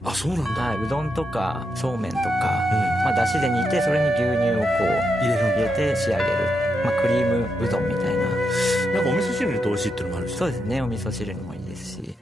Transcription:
Already playing: ambient pad B1 F#2, tubular bells E5
0.46 tubular bells C#5
2.15 native american-style wooden flute G5
2.24 native american-style wooden flute F#5
3.66 native american-style wooden flute D5
4.62 native american-style wooden flute E5
5.32 native american-style wooden flute E5
5.36 native american-style wooden flute D5
5.66 native american-style wooden flute C#5
6.15 native american-style wooden flute D5
6.20 tubular bells B4
6.74 native american-style wooden flute C#5
7.59 native american-style wooden flute B4

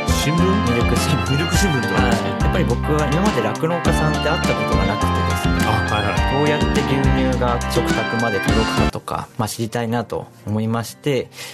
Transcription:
Already playing: clean electric guitar D3 A3 C4 F4, lead electric guitar D5
0.08 picked electric bass E2, clean electric guitar F3 C4 D4 A4, lead electric guitar C5, kick, closed hi-hat
0.23 clean electric guitar D3 A3 C4 F4, muted clean electric guitar stroke
0.37 picked electric bass F2, clean electric guitar F2 C3 F3 G#3 G#4, muted clean electric guitar stroke, closed hi-hat
0.41 clean electric guitar C4
0.53 clean electric guitar F3 G#3 C4 G#4, snare
0.67 clean electric guitar F3 G#3 C4 G#4, lead electric guitar D5, closed hi-hat
0.80 picked electric bass F2, clean electric guitar F3 G#3 C4 F4 G#4, kick
0.84 clean electric guitar F3
0.95 clean electric guitar F2 C3 F3 G#3 C4 G#4, lead electric guitar E5, snare, closed hi-hat
1.10 muted clean electric guitar stroke
1.25 lead electric guitar F5, muted clean electric guitar stroke, closed hi-hat
1.40 clean electric guitar F3 G#3 C4 G#4
1.52 clean electric guitar G2 D3 G3 A#3 D4 G4, picked electric bass G2, lead electric guitar G5, kick, closed hi-hat
1.67 muted clean electric guitar stroke
1.82 clean electric guitar G3 A#3 D4 G4, closed hi-hat
1.96 picked electric bass G2, clean electric guitar G3 A#3 D4 G4, kick, closed hi-hat
2.11 clean electric guitar G2 D3 G3 A#3 D4 G4, muted clean electric guitar stroke, snare, closed hi-hat
2.25 clean electric guitar G3 A#3 D4 G4
2.40 picked electric bass C2, clean electric guitar C3 G3 C4 E4 G4, kick, closed hi-hat
2.54 clean electric guitar E3 G3 C4 G4, muted clean electric guitar stroke
2.68 muted clean electric guitar stroke, closed hi-hat
2.83 clean electric guitar C4 E4 G4
2.98 clean electric guitar G3 C4 E4 G4, closed hi-hat
3.11 clean electric guitar E3 G3 C4 E4 G4, closed hi-hat
3.26 clean electric guitar C3 G3 C4 E4 G4, snare, closed hi-hat
3.41 muted clean electric guitar stroke
3.55 muted clean electric guitar stroke, closed hi-hat
3.70 clean electric guitar C4 E4 G4
3.85 picked electric bass D2, clean electric guitar D3 F3 C4 D4 A4, lead electric guitar A5, kick, closed hi-hat
3.99 muted clean electric guitar stroke
4.14 clean electric guitar D3 A3 C4 F4, lead electric guitar F5, closed hi-hat
4.28 clean electric guitar C4 D4 A4
4.42 clean electric guitar D3 F3 C4 D4 A4, lead electric guitar D5, muted clean electric guitar stroke, snare, closed hi-hat
4.57 clean electric guitar D3 A3 C4 F4
4.71 picked electric bass A1, clean electric guitar F3 C4 D4 A4, lead electric guitar C5, kick, closed hi-hat
4.85 clean electric guitar D3 A3 C4 F4, muted clean electric guitar stroke
4.99 clean electric guitar F2 C3 F3 G#3 C4 G#4, picked electric bass F2, muted clean electric guitar stroke, closed hi-hat
5.13 clean electric guitar F3 G#3 C4 G#4, snare
5.28 clean electric guitar F3 G#3 C4 G#4, lead electric guitar F5, closed hi-hat
5.43 picked electric bass F2, clean electric guitar F3 G#3 C4 F4 G#4, kick
5.58 clean electric guitar F2 C3 F3 G#3 C4, lead electric guitar G5, snare, closed hi-hat
5.62 clean electric guitar G#4
5.73 muted clean electric guitar stroke
5.87 lead electric guitar G#5, muted clean electric guitar stroke, closed hi-hat
6.04 clean electric guitar F3 G#3 C4 G#4
6.16 clean electric guitar G2 D3 G3 A#3 D4 G4, picked electric bass G2, lead electric guitar A#5, kick, closed hi-hat
6.31 muted clean electric guitar stroke
6.46 clean electric guitar G3 A#3 D4 G4, closed hi-hat
6.61 picked electric bass D2, clean electric guitar G3 A#3 D4 G4, kick, closed hi-hat
6.74 clean electric guitar G2 D3 G3 A#3 D4 G4, muted clean electric guitar stroke, snare, closed hi-hat
6.89 clean electric guitar G3 A#3 D4 G4
7.04 picked electric bass C2, clean electric guitar C3 G3 C4 E4 G4, kick, closed hi-hat
7.18 clean electric guitar E3 G3 E4 G4, muted clean electric guitar stroke
7.33 muted clean electric guitar stroke, closed hi-hat
7.47 clean electric guitar C4 E4 G4, snare
7.61 clean electric guitar G3 C4 E4 G4, closed hi-hat
7.75 clean electric guitar E3 G3 C4 E4 G4, closed hi-hat
7.90 clean electric guitar C3 G3 C4, lead electric guitar G5, snare, closed hi-hat
7.94 clean electric guitar E4 G4
8.03 muted clean electric guitar stroke
8.19 muted clean electric guitar stroke, closed hi-hat
8.34 clean electric guitar C4 E4 G4
8.46 picked electric bass D2, clean electric guitar D3 F3 A3 C4 D4 F4, kick, crash, ride
8.50 clean electric guitar A4, lead electric guitar F5
8.75 picked electric bass D2, clean electric guitar D3 F3 A3 C4 D4 F4 A4, lead electric guitar E5, kick, ride

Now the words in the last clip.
新聞？ミルク新聞。ミルク新聞ってなんですか、はい、やっぱり僕は今まで酪農家さんって会ったことがなくてですね。あはいはい。どうやって牛乳が食卓まで届くかとか、まあ、知りたいなと思いまして